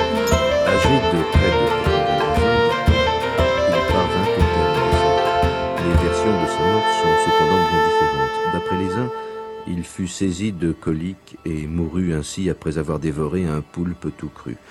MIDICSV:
0, 0, Header, 1, 5, 480
1, 0, Start_track
1, 0, Key_signature, -1, "major"
1, 0, Tempo, 340909
1, 1885, Time_signature, 9, 3, 24, 8
1, 16972, End_track
2, 0, Start_track
2, 0, Title_t, "Flute"
2, 0, Program_c, 0, 73
2, 0, Note_on_c, 0, 69, 70
2, 216, Note_off_c, 0, 69, 0
2, 437, Note_on_c, 0, 72, 69
2, 697, Note_on_c, 0, 74, 73
2, 719, Note_off_c, 0, 72, 0
2, 917, Note_off_c, 0, 74, 0
2, 925, Note_on_c, 0, 72, 75
2, 1145, Note_off_c, 0, 72, 0
2, 1173, Note_on_c, 0, 69, 64
2, 1408, Note_off_c, 0, 69, 0
2, 1428, Note_on_c, 0, 69, 78
2, 1637, Note_off_c, 0, 69, 0
2, 1646, Note_on_c, 0, 69, 67
2, 1865, Note_off_c, 0, 69, 0
2, 1881, Note_on_c, 0, 72, 85
2, 1965, Note_off_c, 0, 72, 0
2, 2132, Note_on_c, 0, 70, 79
2, 2356, Note_on_c, 0, 69, 74
2, 2377, Note_off_c, 0, 70, 0
2, 2582, Note_off_c, 0, 69, 0
2, 2591, Note_on_c, 0, 67, 68
2, 3051, Note_off_c, 0, 67, 0
2, 3077, Note_on_c, 0, 69, 66
2, 3310, Note_on_c, 0, 72, 64
2, 3331, Note_off_c, 0, 69, 0
2, 3366, Note_on_c, 0, 70, 69
2, 3380, Note_off_c, 0, 72, 0
2, 3796, Note_on_c, 0, 72, 75
2, 3817, Note_off_c, 0, 70, 0
2, 4025, Note_off_c, 0, 72, 0
2, 4034, Note_on_c, 0, 72, 82
2, 4232, Note_on_c, 0, 70, 54
2, 4253, Note_off_c, 0, 72, 0
2, 4289, Note_on_c, 0, 69, 72
2, 4311, Note_off_c, 0, 70, 0
2, 4518, Note_off_c, 0, 69, 0
2, 4526, Note_on_c, 0, 70, 71
2, 4765, Note_on_c, 0, 72, 69
2, 4786, Note_off_c, 0, 70, 0
2, 5017, Note_on_c, 0, 74, 68
2, 5039, Note_off_c, 0, 72, 0
2, 5239, Note_off_c, 0, 74, 0
2, 5248, Note_on_c, 0, 72, 75
2, 5485, Note_on_c, 0, 69, 66
2, 5506, Note_off_c, 0, 72, 0
2, 5726, Note_off_c, 0, 69, 0
2, 5735, Note_on_c, 0, 69, 80
2, 5982, Note_on_c, 0, 70, 69
2, 6003, Note_off_c, 0, 69, 0
2, 6208, Note_on_c, 0, 69, 76
2, 6229, Note_off_c, 0, 70, 0
2, 6671, Note_off_c, 0, 69, 0
2, 6679, Note_on_c, 0, 70, 52
2, 6770, Note_on_c, 0, 72, 69
2, 6791, Note_off_c, 0, 70, 0
2, 6823, Note_on_c, 0, 69, 75
2, 6837, Note_off_c, 0, 72, 0
2, 7334, Note_off_c, 0, 69, 0
2, 7341, Note_on_c, 0, 69, 56
2, 7863, Note_off_c, 0, 69, 0
2, 8372, Note_on_c, 0, 69, 100
2, 13542, Note_off_c, 0, 69, 0
2, 16972, End_track
3, 0, Start_track
3, 0, Title_t, "Fiddle"
3, 0, Program_c, 1, 110
3, 0, Note_on_c, 1, 69, 86
3, 230, Note_on_c, 1, 70, 91
3, 251, Note_off_c, 1, 69, 0
3, 459, Note_on_c, 1, 72, 84
3, 480, Note_off_c, 1, 70, 0
3, 728, Note_on_c, 1, 74, 81
3, 749, Note_off_c, 1, 72, 0
3, 953, Note_on_c, 1, 72, 90
3, 974, Note_off_c, 1, 74, 0
3, 1186, Note_on_c, 1, 69, 94
3, 1207, Note_off_c, 1, 72, 0
3, 1426, Note_off_c, 1, 69, 0
3, 1435, Note_on_c, 1, 69, 75
3, 1590, Note_off_c, 1, 69, 0
3, 1605, Note_on_c, 1, 67, 55
3, 1668, Note_on_c, 1, 69, 84
3, 1689, Note_off_c, 1, 67, 0
3, 1887, Note_on_c, 1, 72, 107
3, 1908, Note_off_c, 1, 69, 0
3, 2141, Note_on_c, 1, 70, 94
3, 2162, Note_off_c, 1, 72, 0
3, 2397, Note_on_c, 1, 69, 80
3, 2418, Note_off_c, 1, 70, 0
3, 2617, Note_off_c, 1, 69, 0
3, 2625, Note_on_c, 1, 67, 83
3, 2853, Note_off_c, 1, 67, 0
3, 2893, Note_on_c, 1, 67, 68
3, 3119, Note_on_c, 1, 69, 76
3, 3140, Note_off_c, 1, 67, 0
3, 3327, Note_off_c, 1, 69, 0
3, 3335, Note_on_c, 1, 70, 104
3, 3828, Note_on_c, 1, 72, 85
3, 3849, Note_off_c, 1, 70, 0
3, 4043, Note_off_c, 1, 72, 0
3, 4052, Note_on_c, 1, 72, 110
3, 4317, Note_on_c, 1, 69, 92
3, 4338, Note_off_c, 1, 72, 0
3, 4544, Note_on_c, 1, 70, 80
3, 4566, Note_off_c, 1, 69, 0
3, 4778, Note_on_c, 1, 72, 93
3, 4799, Note_off_c, 1, 70, 0
3, 5035, Note_on_c, 1, 74, 89
3, 5056, Note_off_c, 1, 72, 0
3, 5276, Note_on_c, 1, 72, 77
3, 5297, Note_off_c, 1, 74, 0
3, 5502, Note_on_c, 1, 69, 86
3, 5524, Note_off_c, 1, 72, 0
3, 5748, Note_off_c, 1, 69, 0
3, 5757, Note_on_c, 1, 69, 70
3, 6004, Note_on_c, 1, 70, 74
3, 6025, Note_off_c, 1, 69, 0
3, 6218, Note_off_c, 1, 70, 0
3, 6235, Note_on_c, 1, 69, 84
3, 6725, Note_on_c, 1, 70, 61
3, 6746, Note_off_c, 1, 69, 0
3, 6779, Note_on_c, 1, 69, 97
3, 6800, Note_off_c, 1, 70, 0
3, 7285, Note_on_c, 1, 67, 56
3, 7306, Note_off_c, 1, 69, 0
3, 7336, Note_on_c, 1, 69, 80
3, 7357, Note_off_c, 1, 67, 0
3, 7899, Note_off_c, 1, 69, 0
3, 8356, Note_on_c, 1, 69, 101
3, 13527, Note_off_c, 1, 69, 0
3, 16972, End_track
4, 0, Start_track
4, 0, Title_t, "Bouzouki"
4, 0, Program_c, 2, 25
4, 0, Note_on_c, 2, 43, 58
4, 0, Note_on_c, 2, 52, 64
4, 0, Note_on_c, 2, 60, 70
4, 0, Note_on_c, 2, 64, 69
4, 193, Note_off_c, 2, 43, 0
4, 204, Note_off_c, 2, 52, 0
4, 210, Note_on_c, 2, 43, 52
4, 218, Note_off_c, 2, 60, 0
4, 221, Note_on_c, 2, 52, 54
4, 225, Note_off_c, 2, 64, 0
4, 235, Note_on_c, 2, 60, 68
4, 248, Note_on_c, 2, 64, 72
4, 422, Note_off_c, 2, 64, 0
4, 430, Note_off_c, 2, 60, 0
4, 437, Note_off_c, 2, 52, 0
4, 439, Note_on_c, 2, 64, 61
4, 443, Note_off_c, 2, 43, 0
4, 447, Note_on_c, 2, 60, 57
4, 454, Note_on_c, 2, 52, 48
4, 467, Note_on_c, 2, 43, 50
4, 898, Note_off_c, 2, 64, 0
4, 914, Note_on_c, 2, 64, 50
4, 922, Note_off_c, 2, 60, 0
4, 938, Note_off_c, 2, 52, 0
4, 939, Note_on_c, 2, 60, 53
4, 944, Note_off_c, 2, 43, 0
4, 959, Note_on_c, 2, 52, 45
4, 1142, Note_off_c, 2, 52, 0
4, 1152, Note_off_c, 2, 60, 0
4, 1153, Note_on_c, 2, 43, 68
4, 1156, Note_off_c, 2, 64, 0
4, 1159, Note_on_c, 2, 52, 69
4, 1168, Note_on_c, 2, 60, 62
4, 1178, Note_on_c, 2, 64, 72
4, 1620, Note_off_c, 2, 43, 0
4, 1637, Note_on_c, 2, 43, 49
4, 1642, Note_off_c, 2, 52, 0
4, 1655, Note_off_c, 2, 60, 0
4, 1659, Note_on_c, 2, 52, 53
4, 1660, Note_off_c, 2, 64, 0
4, 1669, Note_on_c, 2, 60, 53
4, 1686, Note_on_c, 2, 64, 59
4, 1859, Note_off_c, 2, 43, 0
4, 1864, Note_off_c, 2, 52, 0
4, 1865, Note_on_c, 2, 46, 70
4, 1869, Note_on_c, 2, 50, 65
4, 1875, Note_off_c, 2, 60, 0
4, 1881, Note_on_c, 2, 58, 73
4, 1882, Note_off_c, 2, 64, 0
4, 1887, Note_on_c, 2, 65, 75
4, 2330, Note_off_c, 2, 46, 0
4, 2343, Note_off_c, 2, 50, 0
4, 2347, Note_on_c, 2, 46, 62
4, 2360, Note_on_c, 2, 50, 58
4, 2370, Note_off_c, 2, 58, 0
4, 2374, Note_off_c, 2, 65, 0
4, 2376, Note_on_c, 2, 58, 57
4, 2394, Note_on_c, 2, 65, 70
4, 2573, Note_off_c, 2, 65, 0
4, 2584, Note_off_c, 2, 58, 0
4, 2590, Note_on_c, 2, 65, 61
4, 2592, Note_off_c, 2, 46, 0
4, 2593, Note_off_c, 2, 50, 0
4, 2601, Note_on_c, 2, 58, 54
4, 2610, Note_on_c, 2, 50, 60
4, 2613, Note_on_c, 2, 46, 60
4, 3056, Note_off_c, 2, 65, 0
4, 3073, Note_on_c, 2, 65, 54
4, 3093, Note_off_c, 2, 58, 0
4, 3095, Note_off_c, 2, 50, 0
4, 3096, Note_off_c, 2, 46, 0
4, 3099, Note_on_c, 2, 58, 45
4, 3115, Note_on_c, 2, 50, 42
4, 3300, Note_off_c, 2, 50, 0
4, 3300, Note_on_c, 2, 46, 68
4, 3305, Note_off_c, 2, 58, 0
4, 3311, Note_off_c, 2, 65, 0
4, 3317, Note_on_c, 2, 50, 57
4, 3322, Note_on_c, 2, 58, 69
4, 3328, Note_on_c, 2, 65, 61
4, 3775, Note_off_c, 2, 46, 0
4, 3791, Note_off_c, 2, 50, 0
4, 3791, Note_on_c, 2, 46, 48
4, 3808, Note_on_c, 2, 50, 54
4, 3810, Note_off_c, 2, 58, 0
4, 3814, Note_off_c, 2, 65, 0
4, 3826, Note_on_c, 2, 58, 53
4, 3830, Note_on_c, 2, 65, 47
4, 4011, Note_off_c, 2, 46, 0
4, 4028, Note_on_c, 2, 46, 55
4, 4032, Note_off_c, 2, 50, 0
4, 4037, Note_off_c, 2, 58, 0
4, 4038, Note_on_c, 2, 55, 63
4, 4043, Note_on_c, 2, 60, 74
4, 4048, Note_off_c, 2, 65, 0
4, 4053, Note_on_c, 2, 64, 78
4, 4493, Note_off_c, 2, 46, 0
4, 4504, Note_off_c, 2, 55, 0
4, 4510, Note_on_c, 2, 46, 56
4, 4521, Note_on_c, 2, 55, 61
4, 4526, Note_off_c, 2, 64, 0
4, 4531, Note_off_c, 2, 60, 0
4, 4537, Note_on_c, 2, 60, 63
4, 4543, Note_on_c, 2, 64, 65
4, 4737, Note_off_c, 2, 64, 0
4, 4747, Note_off_c, 2, 60, 0
4, 4752, Note_off_c, 2, 46, 0
4, 4754, Note_off_c, 2, 55, 0
4, 4754, Note_on_c, 2, 64, 65
4, 4764, Note_on_c, 2, 60, 70
4, 4771, Note_on_c, 2, 55, 52
4, 4782, Note_on_c, 2, 46, 53
4, 5218, Note_off_c, 2, 64, 0
4, 5235, Note_on_c, 2, 64, 60
4, 5254, Note_off_c, 2, 55, 0
4, 5256, Note_off_c, 2, 60, 0
4, 5260, Note_off_c, 2, 46, 0
4, 5261, Note_on_c, 2, 60, 53
4, 5277, Note_on_c, 2, 55, 52
4, 5461, Note_on_c, 2, 46, 64
4, 5463, Note_off_c, 2, 55, 0
4, 5472, Note_off_c, 2, 60, 0
4, 5474, Note_off_c, 2, 64, 0
4, 5480, Note_on_c, 2, 55, 66
4, 5489, Note_on_c, 2, 60, 65
4, 5495, Note_on_c, 2, 64, 71
4, 5943, Note_off_c, 2, 46, 0
4, 5956, Note_off_c, 2, 55, 0
4, 5960, Note_on_c, 2, 46, 57
4, 5973, Note_on_c, 2, 55, 57
4, 5976, Note_off_c, 2, 64, 0
4, 5979, Note_off_c, 2, 60, 0
4, 5985, Note_on_c, 2, 60, 54
4, 5993, Note_on_c, 2, 64, 53
4, 6181, Note_off_c, 2, 46, 0
4, 6187, Note_on_c, 2, 48, 61
4, 6193, Note_off_c, 2, 55, 0
4, 6198, Note_on_c, 2, 53, 75
4, 6200, Note_off_c, 2, 60, 0
4, 6206, Note_on_c, 2, 57, 65
4, 6210, Note_off_c, 2, 64, 0
4, 6215, Note_on_c, 2, 65, 66
4, 6660, Note_off_c, 2, 48, 0
4, 6677, Note_on_c, 2, 48, 58
4, 6685, Note_off_c, 2, 53, 0
4, 6690, Note_on_c, 2, 53, 60
4, 6704, Note_off_c, 2, 57, 0
4, 6709, Note_on_c, 2, 57, 61
4, 6712, Note_off_c, 2, 65, 0
4, 6718, Note_on_c, 2, 65, 63
4, 6905, Note_off_c, 2, 65, 0
4, 6913, Note_off_c, 2, 57, 0
4, 6915, Note_off_c, 2, 48, 0
4, 6922, Note_off_c, 2, 53, 0
4, 6922, Note_on_c, 2, 65, 61
4, 6930, Note_on_c, 2, 57, 58
4, 6944, Note_on_c, 2, 53, 67
4, 6950, Note_on_c, 2, 48, 48
4, 7390, Note_off_c, 2, 65, 0
4, 7395, Note_on_c, 2, 65, 61
4, 7415, Note_off_c, 2, 57, 0
4, 7420, Note_on_c, 2, 57, 51
4, 7423, Note_off_c, 2, 48, 0
4, 7440, Note_off_c, 2, 53, 0
4, 7440, Note_on_c, 2, 53, 40
4, 7623, Note_off_c, 2, 53, 0
4, 7634, Note_off_c, 2, 65, 0
4, 7635, Note_off_c, 2, 57, 0
4, 7635, Note_on_c, 2, 48, 63
4, 7640, Note_on_c, 2, 53, 60
4, 7652, Note_on_c, 2, 57, 71
4, 7662, Note_on_c, 2, 65, 65
4, 8101, Note_off_c, 2, 48, 0
4, 8118, Note_on_c, 2, 48, 49
4, 8124, Note_off_c, 2, 53, 0
4, 8130, Note_on_c, 2, 53, 64
4, 8140, Note_off_c, 2, 57, 0
4, 8146, Note_on_c, 2, 57, 57
4, 8157, Note_off_c, 2, 65, 0
4, 8163, Note_on_c, 2, 65, 55
4, 8300, Note_off_c, 2, 48, 0
4, 8317, Note_on_c, 2, 48, 56
4, 8351, Note_off_c, 2, 53, 0
4, 8368, Note_on_c, 2, 53, 65
4, 8369, Note_off_c, 2, 57, 0
4, 8378, Note_off_c, 2, 65, 0
4, 8413, Note_on_c, 2, 57, 73
4, 8455, Note_on_c, 2, 65, 67
4, 13543, Note_off_c, 2, 48, 0
4, 13594, Note_off_c, 2, 53, 0
4, 13639, Note_off_c, 2, 57, 0
4, 13681, Note_off_c, 2, 65, 0
4, 16972, End_track
5, 0, Start_track
5, 0, Title_t, "Bodhran"
5, 446, Note_on_c, 9, 64, 79
5, 587, Note_off_c, 9, 64, 0
5, 710, Note_on_c, 9, 64, 23
5, 851, Note_off_c, 9, 64, 0
5, 948, Note_on_c, 9, 64, 55
5, 1068, Note_off_c, 9, 64, 0
5, 1068, Note_on_c, 9, 64, 27
5, 1184, Note_off_c, 9, 64, 0
5, 1184, Note_on_c, 9, 64, 76
5, 1325, Note_off_c, 9, 64, 0
5, 1443, Note_on_c, 9, 64, 24
5, 1584, Note_off_c, 9, 64, 0
5, 1900, Note_on_c, 9, 64, 92
5, 2040, Note_off_c, 9, 64, 0
5, 2159, Note_on_c, 9, 64, 20
5, 2299, Note_off_c, 9, 64, 0
5, 2620, Note_on_c, 9, 64, 79
5, 2760, Note_off_c, 9, 64, 0
5, 3104, Note_on_c, 9, 64, 62
5, 3218, Note_off_c, 9, 64, 0
5, 3218, Note_on_c, 9, 64, 23
5, 3334, Note_off_c, 9, 64, 0
5, 3334, Note_on_c, 9, 64, 83
5, 3475, Note_off_c, 9, 64, 0
5, 3586, Note_on_c, 9, 64, 30
5, 3727, Note_off_c, 9, 64, 0
5, 4044, Note_on_c, 9, 64, 84
5, 4185, Note_off_c, 9, 64, 0
5, 4306, Note_on_c, 9, 64, 21
5, 4447, Note_off_c, 9, 64, 0
5, 4768, Note_on_c, 9, 64, 77
5, 4908, Note_off_c, 9, 64, 0
5, 5027, Note_on_c, 9, 64, 20
5, 5168, Note_off_c, 9, 64, 0
5, 5254, Note_on_c, 9, 64, 49
5, 5360, Note_off_c, 9, 64, 0
5, 5360, Note_on_c, 9, 64, 19
5, 5475, Note_off_c, 9, 64, 0
5, 5475, Note_on_c, 9, 64, 65
5, 5616, Note_off_c, 9, 64, 0
5, 5727, Note_on_c, 9, 64, 19
5, 5867, Note_off_c, 9, 64, 0
5, 6198, Note_on_c, 9, 64, 66
5, 6339, Note_off_c, 9, 64, 0
5, 6461, Note_on_c, 9, 64, 19
5, 6602, Note_off_c, 9, 64, 0
5, 6695, Note_on_c, 9, 64, 40
5, 6836, Note_off_c, 9, 64, 0
5, 6928, Note_on_c, 9, 64, 73
5, 7069, Note_off_c, 9, 64, 0
5, 7187, Note_on_c, 9, 64, 18
5, 7328, Note_off_c, 9, 64, 0
5, 7418, Note_on_c, 9, 64, 45
5, 7526, Note_off_c, 9, 64, 0
5, 7526, Note_on_c, 9, 64, 18
5, 7639, Note_off_c, 9, 64, 0
5, 7639, Note_on_c, 9, 64, 70
5, 7780, Note_off_c, 9, 64, 0
5, 7907, Note_on_c, 9, 64, 21
5, 8047, Note_off_c, 9, 64, 0
5, 8135, Note_on_c, 9, 64, 47
5, 8276, Note_off_c, 9, 64, 0
5, 8362, Note_on_c, 9, 64, 84
5, 8503, Note_off_c, 9, 64, 0
5, 16972, End_track
0, 0, End_of_file